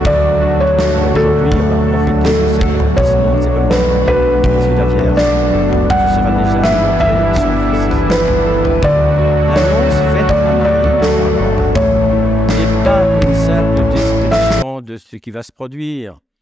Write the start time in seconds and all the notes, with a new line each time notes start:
Already playing: F#3 A3 D4 F#4 A4
0.05 D2 D3 D5, kick, floor tom
0.42 F#4
0.60 C#5
0.78 A4, snare
1.14 D2 F#4 A4, floor tom
1.51 D2 A3, kick
1.88 A4
2.07 floor tom
2.24 F#4 A4, snare
2.61 A4, kick
2.80 floor tom
2.96 B1 B2 B3 C#5, kick, floor tom
3.34 D4
3.71 A4 B4, snare
4.07 B1 D4 B4, floor tom
4.44 B1 F#3, kick
4.81 A4
4.99 floor tom
5.17 D4 D5, snare
5.53 F#1 A4
5.73 floor tom
5.90 G1 E3 G3 E4 F#5, kick, floor tom
6.27 E4
6.63 B4 E5, snare
7.00 G1 E4 E5, floor tom
7.36 G1 D4, kick
7.73 A4
7.91 B4, floor tom
8.10 E4 B4, snare
8.28 floor tom
8.46 A4
8.64 B4, floor tom
8.82 D2 D3 F#3 A3 F#4 D5, kick, floor tom
9.19 F#4
9.56 A4 C#5, snare
9.92 D2 F#4, floor tom
10.29 D2 A3 D5, kick
10.65 G4 D5
10.84 A4, floor tom
11.02 F#4 A4, snare
11.39 G1 A4
11.58 floor tom
11.75 A1 E3 A3 C#5, kick, floor tom
12.12 E4
12.49 A4, snare
12.85 A1 E4 C#5, floor tom
13.22 A1 C#4, kick
13.58 A4
13.77 floor tom
13.95 E4, snare
14.31 A4 E5, snare
14.50 snare